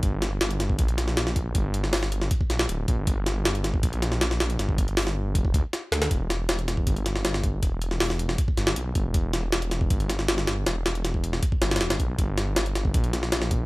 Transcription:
<<
  \new Staff \with { instrumentName = "Detuned saw bass" } { \clef bass \time 4/4 \key g \lydian \tempo 4 = 158 g,,2 bes,,2 | g,,2 r8 bes,,8 d,,8 bes,,16 g,,16 | g,,2 bes,,2 | g,,2 f,,8 d,16 r8. d,8 |
e,,2 g,,2 | e,,2 r8 g,,8 b,,8 g,,16 e,,16 | e,,2 g,,2 | e,,2 r8 g,,8 e,,16 g,,16 b,,8 |
g,,2 bes,,2 | }
  \new DrumStaff \with { instrumentName = "Drums" } \drummode { \time 4/4 <hh bd>8 <hh sn>8 <hh sn>16 hh16 <hh sn>16 bd16 <hh bd>16 hh16 <hh sn>16 sn16 <hh sn>16 sn16 <hh bd>8 | <hh bd>8 hh16 sn16 <hho sn>16 sn16 hh16 sn16 <hh bd>16 bd16 <hh sn>16 sn16 hh8 <hh bd>8 | <hh bd>8 <hh sn>8 <hh sn>16 hh16 <hh sn>16 bd16 <hh bd>16 hh16 <hh sn>16 sn16 <hh sn>16 sn16 <hh sn>16 hh16 | <hh sn>16 bd16 <hh bd>16 hh16 <hho sn>16 sn8. <hh bd>16 bd16 <hh bd>8 <hh sn>8 <hh sn>16 <hh sn>16 |
<hh bd>8 <hh sn>8 <hh sn>16 hh16 <hh sn>16 bd16 <hh bd>16 hh16 <hh sn>16 sn16 <hh sn>16 sn16 <hh bd>8 | <hh bd>8 hh16 sn16 <hho sn>16 sn16 hh16 sn16 <hh bd>16 bd16 <hh sn>16 sn16 hh8 <hh bd>8 | <hh bd>8 <hh sn>8 <hh sn>16 hh16 <hh sn>16 bd16 <hh bd>16 hh16 <hh sn>16 sn16 <hh sn>16 sn16 <hh sn>8 | <hh sn>8 <hh sn>16 hh16 <hh sn>16 bd16 hh16 sn16 <hh bd>16 bd16 <hh sn>16 <hh sn>32 <hh sn>32 <hh sn>16 <hh sn>16 <hh bd>8 |
<hh bd>8 <hh sn>8 <hh sn>16 hh16 <hh sn>16 bd16 <hh bd>16 hh16 <hh sn>16 sn16 <hh sn>16 sn16 <hh bd>8 | }
>>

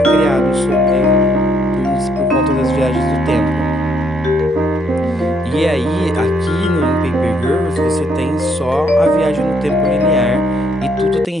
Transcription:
<<
  \new Staff \with { instrumentName = "Marimba" } { \time 7/8 \key c \dorian \tempo 4 = 93 d''4 ees''16 c''16 ees''4~ ees''16 f''8 ees''16~ | ees''16 r2 r8. g'16 bes'16~ | bes'4 c''8 bes'8. a'16 g'8 f'16 f'16~ | f'4 g'8 bes'4 c''8 bes'16 d''16~ |
d''4 ees''16 c''16 ees''4~ ees''16 f''16 g'16 bes'16 | }
  \new Staff \with { instrumentName = "Grand piano" } { \time 7/8 \key c \dorian ees'8 c'8 f'8 ees'8 ees'4 r8 | ees'8 c'8 f'8 ees'8 ees'4 r8 | ees'8 c'8 f'8 ees'8 ees'4 r8 | ees'8 c'8 f'8 ees'8 ees'4 r8 |
ees'8 c'8 f'8 ees'8 ees'4 r8 | }
  \new Staff \with { instrumentName = "Vibraphone" } { \time 7/8 \key c \dorian f'2.~ f'8 | c'2. r8 | r2. r8 | r2. r8 |
r2. r8 | }
  \new Staff \with { instrumentName = "Cello" } { \clef bass \time 7/8 \key c \dorian c,2.~ c,8 | ees,2.~ ees,8 | f,2.~ f,8~ | f,2.~ f,8 |
c,2.~ c,8 | }
>>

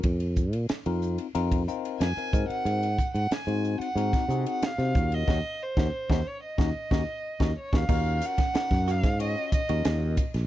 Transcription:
<<
  \new Staff \with { instrumentName = "Violin" } { \time 4/4 \key ees \dorian \tempo 4 = 92 r2. aes''8. ges''16~ | ges''8. ges''16 aes''8. ges''4 ges''16 f''8. ees''16~ | ees''8 c''4 des''16 ees''4.~ ees''16 des''16 f''16~ | f''8 ges''4 f''8 ees''8 ees''4 r8 | }
  \new Staff \with { instrumentName = "Tine electric piano" } { \time 4/4 \key ees \dorian r8 <f' aes'>16 r8 <c' ees' f' bes'>8 r16 <c' ees' f' bes'>8 <c' ees' f' bes'>8 r16 <c' ees' f' bes'>16 <c' ees' ges' bes'>8~ | <c' ees' ges' bes'>16 r16 <ges' bes'>16 r8 <c' ees' ges' c''>8 r16 <c' ees' ges' bes'>8 <c' ees' ges' aes'>8 r16 <c' ees' ges' c''>16 <des' f' ges' bes'>8 | <des' ees' ges'>16 r8 <des' ees' ges'>16 r16 <des' ees' ges'>16 r8 <des' ees' ges'>16 r16 <des' ees' ges'>16 r8 <des' ees' ges'>16 r16 <des' ees' ges'>16 | <des' f' ges' bes'>8. r16 <des' ees' ges' bes'>8. r16 <des' f' ges' des''>8 r16 <des' f' ges' bes'>8. r16 <ges' bes'>16 | }
  \new Staff \with { instrumentName = "Clean electric guitar" } { \time 4/4 \key ees \dorian r1 | r1 | r1 | ees'8 r16 des'8 r16 ges'8 r8. ges'8 r8. | }
  \new Staff \with { instrumentName = "Fretless electric bass" } { \clef bass \time 4/4 \key ees \dorian f,8. bes,16 r16 f,8 r16 f,8 r8 f,16 r16 aes,16 r16 | aes,8 r16 aes,16 r16 aes,8 r16 aes,16 r16 c16 r8 c16 ees,8 | ees,16 r8 ees,16 r16 ees,16 r8 ees,16 r16 ees,16 r8 ees,16 r16 ees,16 | ees,8 r8. ges,8 aes,8 r8 ees,16 ees,8 r16 bes,,16 | }
  \new DrumStaff \with { instrumentName = "Drums" } \drummode { \time 4/4 <bd cymr>16 cymr16 <hhp bd>16 cymr16 <cymr sn>16 cymr16 hhp16 cymr16 cymr16 <bd cymr>16 hhp16 cymr16 <cymr sn>16 cymr16 <hhp bd>16 cymr16 | cymr16 cymr16 <hhp bd>16 cymr16 <cymr sn>16 cymr16 hhp16 cymr16 cymr16 <bd cymr sn>16 hhp16 cymr16 <cymr sn>16 <cymr sn>16 <hhp bd>16 cymr16 | <bd sn>8. <bd sn>16 r16 <bd sn>8. <bd sn>8 <bd sn>8 r16 <bd sn>8 <bd sn>16 | <cymc bd>8 <hhp cymr>16 <bd cymr sn>16 <cymr sn>16 <bd sn>16 <hhp cymr sn>16 <bd cymr sn>16 cymr8 <hhp bd cymr>16 cymr16 <cymr sn>8 <hhp bd cymr>16 <cymr sn>16 | }
>>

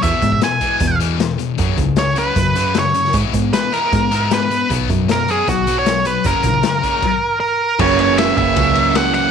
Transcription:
<<
  \new Staff \with { instrumentName = "Lead electric guitar" } { \time 4/4 \key fis \mixolydian \tempo 4 = 155 e''4 gis''4. r4. | r4 cis''8 b'4. cis''4 | r4 b'8 ais'4. b'4 | r4 ais'8 gis'8 fis'8. cis''8. b'8 |
ais'2. ais'4 | cis''8 cis''8 e''8 e''4. fis''8 fis''8 | }
  \new Staff \with { instrumentName = "Clean electric guitar" } { \clef bass \time 4/4 \key fis \mixolydian r1 | r1 | r1 | r1 |
r1 | <fis, cis e ais cis' fis'>1 | }
  \new Staff \with { instrumentName = "Distorted electric guitar" } { \clef bass \time 4/4 \key fis \mixolydian <e, b, e>8 <e, b,>8 <e, b,>8 <e, b, e>8 <e, b,>8 <e, b, e>8 <e, b,>8 <e, b,>8 | <fis, cis fis>8 <fis, cis>8 <fis, cis>8 <fis, cis fis>8 <fis, cis>8 <fis, cis fis>8 <fis, cis>8 <fis, cis>8 | <gis b e'>8 <gis b>8 <gis b>8 <gis b e'>8 <gis b>8 <gis b e'>8 <gis b>8 <gis b>8 | <b, fis b>8 <b, fis>8 <b, fis>8 <b, fis b>8 <b, fis>8 <b, fis b>8 <b, fis>8 <b, fis>8 |
<fis, cis fis>8 <fis, cis>8 <fis, cis>8 <fis, cis fis>8 r2 | <fis, cis fis ais cis' fis'>2 <fis, cis fis ais cis' fis'>2 | }
  \new Staff \with { instrumentName = "Picked electric bass" } { \clef bass \time 4/4 \key fis \mixolydian e,16 r16 gis,8 r4 e,2 | fis,8 cis,4. fis,2 | gis,16 r16 gis,8 r4 gis,2 | b,,8 fis,4. b,,2 |
fis,,16 r16 ais,,8 r2. | fis,,4. fis,,8 cis,2 | }
  \new DrumStaff \with { instrumentName = "Drums" } \drummode { \time 4/4 <hh bd>8 <hh bd>16 bd16 <hh sn>8 <hh bd>8 <hh bd>8 hh8 <hh sn>8 hh8 | <hh bd>8 <hh bd>8 <hh sn>8 hh8 <hh bd>8 hh8 <hh sn>8 hh16 sn16 | <hh bd>8 <hh bd>8 <hh sn>8 hh8 <hh bd>8 hh8 <hh sn>8 hh8 | <hh bd>8 <hh bd>8 <hh sn>8 hh8 <hh bd>8 hh8 <hh sn>8 hh8 |
<hh bd>8 <hh bd>16 bd16 <hh sn>8 <hh bd>8 <cymc bd>4 r4 | <cymc bd>8 cymr8 <cymr sn>8 <bd cymr>8 <bd cymr>8 cymr8 <cymr sn>16 sn16 cymr8 | }
>>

